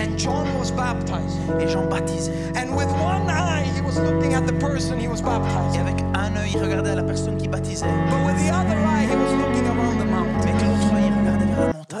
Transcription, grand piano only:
0.00 0.21 F#2 soft
0.00 0.21 E4 soft
0.00 0.21 A4 soft
0.25 2.68 F#2 soft
1.48 2.68 E4 soft
1.48 2.68 B4 soft
2.71 5.21 F#2 soft
3.96 5.20 E4 soft
3.96 5.20 B4 soft
5.24 7.78 F#2 soft
6.54 7.79 E4 soft
6.54 7.79 A4 soft
7.82 9.04 F#2 soft
9.10 10.30 C#4 soft
9.10 10.30 F#4 soft
9.10 10.31 A4 soft
10.34 11.54 F#2 soft
11.58 11.72 C#4 soft
11.58 11.72 E4 soft
11.58 11.72 B4 soft

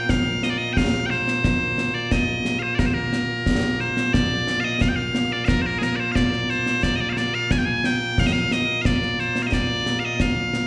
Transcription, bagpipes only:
0.00 10.66 A#2 medium
0.00 10.66 A#3 medium
0.10 0.43 F5 loud
0.43 0.50 D#5 medium
0.50 0.58 D5 medium
0.58 0.73 D#5 medium
0.73 0.77 G5 medium
0.77 1.06 F5 medium
1.06 1.10 G5 loud
1.10 1.94 C5 loud
1.94 2.12 D5 medium
2.12 2.59 D#5 medium
2.59 2.75 C5 medium
2.59 2.63 F5 medium
2.75 2.86 A#4 medium
2.75 2.79 D5 medium
2.86 2.94 C5 medium
2.94 3.80 A#4 medium
3.80 4.13 C5 medium
4.13 4.60 D5 loud
4.60 4.64 F5 medium
4.64 4.81 D#5 medium
4.81 4.88 F5 medium
4.88 4.96 G5 medium
4.96 5.32 F5 medium
5.32 5.45 D5 medium
5.45 5.61 A#4 medium
5.45 5.48 F5 medium
5.61 5.66 C5 medium
5.66 5.78 A#4 medium
5.78 5.83 G#4 medium
5.83 5.96 A#4 medium
5.96 6.12 C5 medium
5.96 6.00 D5 medium
6.12 6.50 D5 medium
6.12 6.15 F5 medium
6.50 6.83 C5 loud
6.83 6.96 D5 loud
6.96 7.00 D#5 medium
7.00 7.09 D5 medium
7.09 7.18 C5 medium
7.09 7.13 F5 medium
7.18 7.34 D5 loud
7.34 7.51 F5 medium
7.51 7.58 G#5 loud
7.58 7.66 G5 medium
7.66 7.86 G#5 loud
7.86 8.19 G5 loud
8.19 8.26 F5 loud
8.26 8.32 D#5 medium
8.32 8.52 F5 loud
8.52 8.82 D#5 loud
8.81 8.86 F5 medium
8.86 9.20 D5 medium
9.20 9.42 C5 medium
9.42 9.47 F5 medium
9.47 9.54 D#5 medium
9.54 9.99 D5 loud
9.99 10.05 F5 medium
10.05 10.21 D#5 medium
10.21 10.66 F5 medium

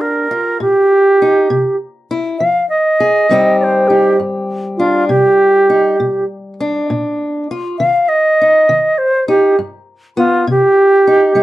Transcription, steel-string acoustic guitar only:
0.00 0.24 A#2 medium
0.00 0.30 D4 medium
0.00 0.60 G4 medium
0.31 0.56 F4 medium
0.60 1.14 A#2 medium
1.22 1.47 D#4 medium
1.50 2.04 C3 medium
2.11 2.36 E4 medium
2.40 2.94 F3 medium
3.00 3.26 G#4 medium
3.29 3.83 G2 medium
3.29 6.80 G3 medium
3.29 4.16 C4 medium
3.29 3.89 D#4 medium
3.29 6.00 G4 medium
3.90 4.16 D#4 medium
4.20 4.73 G2 medium
4.79 5.09 D4 medium
5.09 5.63 C3 medium
5.70 5.95 D#4 medium
6.00 6.53 B2 medium
6.60 7.49 D4 medium
6.90 7.43 A#2 medium
7.51 7.76 F4 medium
7.80 8.33 D#3 medium
8.41 8.66 D#4 medium
8.69 9.22 D#3 medium
9.28 9.54 D#4 medium
9.59 10.12 G2 medium
10.17 10.43 B3 medium
10.47 11.01 C3 medium
11.07 11.35 D#4 medium
11.35 11.43 G3 medium
11.35 11.43 D#4 medium

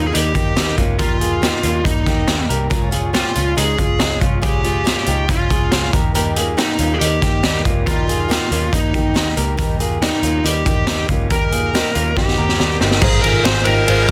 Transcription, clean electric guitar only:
0.00 0.13 C#4 soft
0.00 0.14 F4 medium
0.13 0.35 A#3 medium
0.13 0.34 D#4 medium
0.35 0.55 D#4 medium
0.35 0.56 G4 medium
0.57 0.79 A#3 medium
0.57 0.78 D#4 medium
0.78 1.00 C#4 medium
0.78 1.00 F4 medium
0.99 1.21 G4 medium
0.99 1.20 A#4 medium
1.21 1.41 F4 medium
1.21 1.42 G#4 medium
1.42 1.64 D#4 soft
1.42 1.63 G4 medium
1.63 1.84 C#4 medium
1.63 1.85 F4 medium
1.84 2.07 A#3 medium
1.84 2.06 D#4 medium
2.06 2.47 D#4 medium
2.06 2.47 G4 medium
2.49 2.71 G4 medium
2.49 2.69 A#4 medium
2.70 2.91 F4 medium
2.70 2.92 A#4 medium
2.92 3.14 F4 soft
2.92 3.14 G#4 medium
3.14 3.35 C#4 medium
3.14 3.35 G4 medium
3.36 3.56 C#4 soft
3.36 3.57 F4 medium
3.57 3.79 G#3 medium
3.57 3.79 D#4 medium
3.79 3.99 C#4 medium
3.79 4.00 F4 medium
3.99 4.22 G#3 medium
3.99 4.21 D#4 medium
4.21 4.42 C#4 medium
4.21 4.42 F4 medium
4.42 4.64 F4 medium
4.42 4.63 G#4 medium
4.64 4.85 F4 medium
4.64 4.86 G#4 medium
4.86 5.08 C#4 medium
4.86 5.07 F4 medium
5.08 5.29 D#4 medium
5.08 5.29 G4 medium
5.29 5.51 C#4 medium
5.29 5.51 F4 medium
5.51 5.92 F4 medium
5.51 5.91 G#4 medium
5.94 6.15 G4 medium
5.94 6.14 A#4 medium
6.15 6.37 G4 medium
6.15 6.36 A#4 medium
6.36 6.57 F4 soft
6.36 6.58 G#4 medium
6.57 6.80 D#4 medium
6.57 6.79 G4 medium
6.79 7.00 C#4 soft
6.79 7.01 F4 medium
7.00 7.23 A#3 medium
7.00 7.22 D#4 medium
7.23 7.43 D#4 soft
7.23 7.44 G4 medium
7.44 7.66 A#3 medium
7.44 7.65 D#4 medium
7.65 7.87 C#4 medium
7.65 7.87 F4 medium
7.88 8.09 G4 medium
7.88 8.09 A#4 medium
8.09 8.30 F4 medium
8.09 8.30 G#4 medium
8.31 8.52 D#4 medium
8.31 8.51 G4 medium
8.52 8.73 C#4 medium
8.52 8.73 F4 medium
8.73 8.95 A#3 medium
8.73 8.94 D#4 medium
8.94 9.35 D#4 medium
8.94 9.34 G4 medium
9.37 9.58 G4 medium
9.37 9.57 A#4 medium
9.58 9.80 G4 medium
9.58 9.80 A#4 medium
9.80 10.01 F4 soft
9.80 10.02 G#4 medium
10.02 10.24 D#4 medium
10.02 10.23 G4 medium
10.23 10.44 C#4 soft
10.23 10.45 F4 medium
10.44 10.66 A#3 medium
10.44 10.66 D#4 medium
10.66 10.87 D#4 medium
10.66 10.88 G4 medium
10.88 11.09 A#3 medium
10.88 11.09 D#4 medium
11.09 11.31 C#4 medium
11.09 11.31 F4 medium
11.30 11.52 G4 medium
11.30 11.52 A#4 medium
11.52 11.74 F4 medium
11.52 11.73 G#4 medium
11.74 11.95 D#4 soft
11.74 11.94 G4 medium
11.95 12.17 C#4 medium
11.95 12.16 F4 medium
12.17 12.38 D#4 medium
12.17 12.37 G4 medium
12.38 12.79 G4 medium
12.38 12.78 A#4 medium
12.81 13.03 D#4 medium
12.81 13.02 G4 medium
13.02 13.23 F4 medium
13.02 13.23 A#4 loud
13.23 13.45 F4 medium
13.23 13.45 G#4 medium
13.45 13.66 G#4 medium
13.45 13.66 C5 medium
13.67 13.88 D#4 medium
13.67 13.87 G4 medium
13.87 14.09 F4 medium
13.87 14.09 G#4 medium

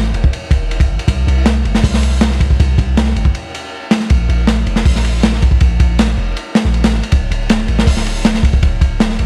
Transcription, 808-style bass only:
0.00 0.12 A1 loud
0.14 0.31 E1 medium
0.51 0.91 E1 loud
0.89 0.98 A1 loud
1.08 1.25 C2 loud
1.27 1.63 C2 loud
1.65 1.82 G1 medium
1.84 2.58 C2 loud
2.60 2.77 C2 loud
2.78 3.14 C2 loud
3.16 3.33 G1 medium
4.11 4.27 A#1 loud
4.29 4.65 A#1 loud
4.67 4.84 F1 medium
4.86 5.60 A#1 loud
5.61 5.78 A#1 loud
5.80 6.16 A#1 loud
6.18 6.35 F1 medium
6.65 6.95 A#1 medium
6.93 7.02 G#1 loud
7.12 7.29 D1 loud
7.31 7.67 D1 loud
7.68 7.86 A1 medium
7.87 8.61 D1 loud
8.63 8.80 D1 loud
8.81 9.18 D1 loud
9.19 9.26 A1 medium

